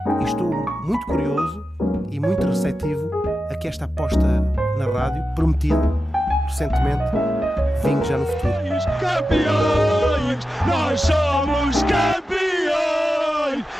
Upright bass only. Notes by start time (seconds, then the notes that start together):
Already playing: F#2
0.21 A#1
0.92 muted upright bass stroke
1.07 D#2
1.94 G#2
2.38 A#2
2.66 muted upright bass stroke
2.81 F#2
3.24 E2
3.68 D#2
4.11 C#2
4.54 G#1
4.98 B1
5.40 C#2
5.83 D#2
6.27 C#2
6.70 B1
7.13 A#1
7.42 muted upright bass stroke
7.57 C#2
7.85 muted upright bass stroke
8.00 E2
8.43 F#2
8.87 B2
9.31 A#2
9.45 G#2
9.59 F#2
9.74 G#2
9.89 F#2
10.03 D#2
10.18 B2
10.60 F#2
11.03 E2
11.46 B1
11.89 A1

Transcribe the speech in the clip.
e estou muito curioso e muito receptivo a que esta aposta na rádio, prometida recentemente, vingue já no futuro. Campeões! Nós somos campeões!